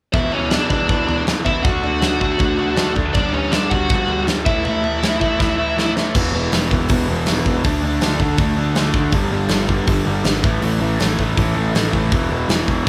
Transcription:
0.13 E2 B2 E3 E4 E5, kick, floor tom
0.31 E2 B2 E3 C#4 C#5, floor tom
0.50 E2 B2 E3 D4 D5, snare, floor tom
0.70 E2 B2 E3 D4 D5, kick, floor tom
0.89 E2 B2 E3, kick, floor tom
1.08 E2 B2 E3, floor tom
1.26 E2 B2 E3, snare, floor tom
1.45 E2 B2 E3 E4 E5, kick, floor tom
1.63 D3 A3 D4 F#4 F#5, kick, floor tom
1.84 D3 A3 D4, floor tom
2.01 D3 A3 D4, snare, floor tom
2.20 D3 A3 D4, kick, floor tom
2.38 D3 A3 D4, kick, floor tom
2.58 D3 A3 D4, floor tom
2.76 D3 A3 D4, snare, floor tom
2.96 D3 A3 D4, kick, floor tom
3.14 G2 D3 G3 D4 D5, kick, floor tom
3.33 G2 D3 G3 C#5, floor tom
3.37 C#4
3.51 G2 D3 G3 D4 D5, snare, floor tom
3.70 G2 D3 G3 F#4 F#5, kick, floor tom
3.90 G2 D3 G3, kick, floor tom
4.08 G2 D3 G3, floor tom
4.27 G2 D3 G3, snare, floor tom
4.46 A2 E3 A3 E4 E5, kick, floor tom
4.65 A2 E3 A3 E4 E5, floor tom
4.84 A2 E3 A3, floor tom
5.03 A2 E3 A3, snare, floor tom
5.21 A2 E3 A3, kick, floor tom
5.39 A2 E3 A3, kick, snare
5.57 A2 E3 A3
5.77 A2 E3 A3, snare
5.96 A2 E3 A3, snare
6.15 E1 E2 B2 E3, kick, crash
6.34 E1 E2 B2 E3
6.52 E1 E2 B2 E3, snare, open hi-hat
6.71 E1 E2 B2 E3, kick
6.89 E1 E2 B2 E3, kick, open hi-hat
7.08 E1 E2 B2 E3
7.26 E1 E2 B2 E3, snare, open hi-hat
7.45 E2 B2 E3, kick
7.64 D2 D3 A3 D4, kick, open hi-hat
7.83 D2 D3 A3 D4
8.01 D2 D3 A3 D4, snare, open hi-hat
8.20 D2 D3 A3 D4, kick
8.38 D2 D3 A3 D4, kick, open hi-hat
8.57 D3 A3 D4
8.74 D2 D3 A3, snare, open hi-hat
8.78 D4
8.94 D3 A3 D4, kick
9.12 G1 G2 D3 G3, kick, open hi-hat
9.31 G1 G2 D3 G3
9.49 G1 G2 D3 G3, snare, open hi-hat
9.68 G1 G2 D3 G3, kick
9.87 G1 G2 D3 G3, kick, open hi-hat
10.05 G1 G2 D3 G3
10.24 G#1 G2 D3 G3, snare, open hi-hat
10.43 A1 A2 E3 A3, kick
10.61 A1 A2 E3 A3, open hi-hat
10.80 A1 A2 E3 A3
10.99 A1 A2 E3 A3, snare, open hi-hat
11.18 A1 A2 E3 A3, kick
11.37 A1 A2 E3 A3, kick, open hi-hat
11.56 A2 E3 A3
11.74 A1 A2 E3 A3, snare, open hi-hat
11.92 A2 E3 A3, kick
12.12 E1 E2 B2 E3, kick, open hi-hat
12.29 E1 E2 B2 E3
12.48 E1 E2 B2 E3, snare, open hi-hat
12.67 E1 E2 B2 E3, kick
12.86 E2

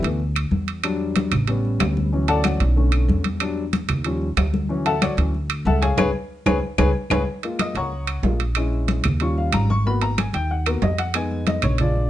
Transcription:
0.02 D2 E3 A3 B3, high timbale
0.20 high conga
0.35 high conga, high timbale, claves
0.51 E2, high conga
0.68 high timbale
0.83 F#3 G3 D4, high conga, high timbale, claves
1.00 high conga
1.16 high conga, high timbale
1.31 A1, high conga, low conga, high timbale, claves
1.47 G3 B3 C#4, high conga, high timbale
1.65 high conga
1.80 D2, high conga, high timbale, low timbale, claves
1.97 high conga
2.12 E3 F#3 C#4, high conga
2.28 A4 D5 F#5 A5, high conga, high timbale
2.44 F#4 C#5 D5 F#5, high conga, high timbale, claves
2.60 B1, high timbale
2.76 D3 A3 C#4, high conga
2.92 high conga, high timbale, claves
3.08 E2, high conga
3.24 high conga, high timbale
3.40 F#3 G3 D4, high conga, high timbale, claves
3.57 high conga
3.73 high conga, high timbale
3.88 D#2, high conga, low conga, high timbale, claves
4.04 F3 G3 C#4, high conga, high timbale
4.22 high conga
4.37 D2, high conga, high timbale, low timbale, claves
4.54 high conga
4.69 E3 F#3 C#4, high conga
4.86 A4 E5 F#5 A5, high conga, high timbale
5.02 F#4 C#5 D5 F#5, high conga, high timbale, claves
5.17 D2 E3 F#3 C#4, high timbale
5.35 high conga
5.50 high conga, high timbale, claves
5.65 C#2 A4 E5 F#5 A5, high conga
5.82 G#4 C#5 F5 G#5, high conga, high timbale
5.97 C#2 G#4 B4 C#5, high conga, high timbale, claves
6.46 C#2 G#4 B4 C#5, high conga, high timbale, claves
6.78 C#2 G#4 B4 C#5, high conga, high timbale, claves
7.10 C#2 G#4 B4 C#5, high conga, high timbale, claves
7.27 high conga
7.43 G#3 A#3 F4, high conga, high timbale
7.59 D#5 D#6, high conga, high timbale, claves
7.75 C#2 C#5 F#5 A#5 C#6, high timbale
7.92 high conga
8.07 high conga, high timbale, claves
8.23 A#1 G#3 A#3 F4, high conga, low timbale
8.40 high timbale
8.55 G#3 C#4 E4, high conga, high timbale, claves
8.73 high conga
8.88 high conga, high timbale
9.04 D#2, high conga, low conga, high timbale, claves
9.20 G3 C#4 F4 C#6, high timbale
9.37 F5, high conga
9.52 G#1 A#5, high conga, high timbale, claves
9.70 C#6, high conga
9.86 A#3 B3 F#4 B5, high conga
10.01 A#5, high conga, high timbale
10.18 G#5, high conga, high timbale, claves
10.33 D#2 G5, high timbale
10.50 F#5, high conga
10.66 A#3 B3 F#4 A#4, high conga, high timbale, claves
10.82 F2 D#5, high conga, low timbale
10.98 F#5, high timbale
11.14 G#3 B3 D#4 G#5, high conga, high timbale, claves
11.31 high conga
11.47 D#5, high conga, high timbale
11.62 A#1 C#5, high conga, low conga, high timbale, claves
11.78 G#3 D4 F4 D5, high conga, low conga, high timbale
11.96 high conga

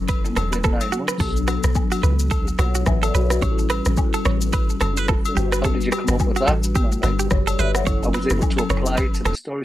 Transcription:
Already playing: F#1 F#3 C#4 E4 A4
0.08 B4, kick, high agogo, shaker
0.25 shaker
0.36 E1 A4, cross-stick, high agogo, shaker
0.53 B4, shaker
0.64 A4, kick, cross-stick, shaker
0.81 high agogo, shaker
0.92 F#4, shaker
1.08 B4, cross-stick, shaker
1.17 B1 F#3 B3 D4 A4, kick, high agogo, shaker
1.22 G4
1.29 A4
1.36 shaker
1.48 F#4, cross-stick, high agogo, shaker
1.64 B1, cross-stick, shaker
1.75 kick, low woodblock, shaker
1.92 F#4, high agogo, shaker
2.03 C#2 B4, shaker
2.19 shaker
2.31 A4, kick, high agogo, shaker
2.47 shaker
2.59 B1 F#4 C#5 F#5, cross-stick, high agogo, shaker
2.75 F#4, shaker
2.86 A1 B4 E5, kick, cross-stick, low woodblock, shaker
3.03 A4 D5, high agogo, shaker
3.14 B1 F#4 B4 C#5, shaker
3.30 F#4 B4, cross-stick, shaker
3.40 A1 G3 C#4 C#5, kick, high agogo, shaker
3.45 G4
3.51 A4
3.59 shaker
3.70 B4, cross-stick, high agogo, shaker
3.85 A1, cross-stick, shaker
3.97 kick, low woodblock, shaker
4.13 A4, high agogo, shaker
4.25 A1 C#5, cross-stick, shaker
4.41 shaker
4.53 B4, kick, high agogo, shaker
4.69 shaker
4.81 F#1 A4, cross-stick, high agogo, shaker
4.97 B4, shaker
5.08 A4, kick, cross-stick, shaker
5.25 high agogo, shaker
5.34 G1 G3 D4 F#4 G4, shaker
5.39 B4
5.52 B4, cross-stick, shaker
5.64 A4, kick, high agogo, shaker
5.81 shaker
5.92 G4, cross-stick, high agogo, shaker
6.08 G1, cross-stick, shaker
6.19 kick, low woodblock, shaker
6.36 F#4, high agogo, shaker
6.48 A1 A4, shaker
6.64 shaker
6.75 G4, kick, high agogo, shaker
6.92 shaker
7.03 G1 F#4, cross-stick, high agogo, shaker
7.19 G4, shaker
7.31 F#1 G4 C#5, kick, cross-stick, shaker
7.47 A4 D5, high agogo, shaker
7.59 G1 B4 E5, shaker
7.75 C#5 F#5, cross-stick, shaker
7.84 F#1 F#3 C#4 E4 C#5, kick, high agogo, shaker
7.89 A4
8.03 shaker
8.14 B4, cross-stick, high agogo, shaker
8.30 F#1, cross-stick, shaker
8.42 kick, low woodblock, shaker
8.58 A4, high agogo, shaker
8.70 F#1 C#5, cross-stick, shaker
8.86 shaker
8.97 B4, kick, high agogo, shaker
9.14 shaker
9.25 E1 A4, cross-stick, high agogo, shaker

